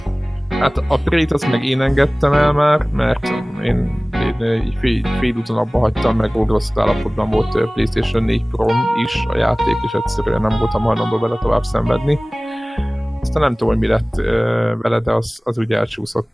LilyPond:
<<
  \new Staff \with { instrumentName = "Clean electric guitar" } { \time 4/4 \key fis \major \tempo 4 = 66 r8 <fis ais cis' fis'>8 r8 <fis ais cis' fis'>8 r8 <fis b dis' fis'>8 r8 <fis b dis' fis'>8 | r8 <fis ais cis' fis'>8 r8 <fis ais cis' fis'>8 r8 <eis gis cis' eis'>8 r8 <eis gis cis' eis'>8 | fis'4. ais'4 ais'4 gis'8 | fis'4 dis'8 cis'4. r4 | }
  \new Staff \with { instrumentName = "Fingered electric bass" } { \clef bass \time 4/4 \key fis \major fis,,8. cis,8. r8 b,,8 ais,,16 r16 gis,,8 r8 | fis,,8 ais,,16 r16 fis,,16 ais,,16 fis,,16 r8 cis,16 ais,,8 gis,,8 eis,,8 | fis,,16 r16 eis,,16 fis,,16 ais,,8 r8 b,,8 b,,16 r16 fis,,8 eis,,8 | r8 fis,,4 r8 cis,8 b,,16 r16 ais,,8 eis,,16 r16 | }
>>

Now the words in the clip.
Hát a Prét azt meg én engedtem el már, mert én, én fél, fél úton abba hagytam, meg orvoszt állapotban volt PlayStation 4 pro is a játék, és egyszerűen nem voltam hajlandó vele tovább szenvedni. Aztán nem tudom, hogy mi lett vele, de az, az úgy elcsúszott.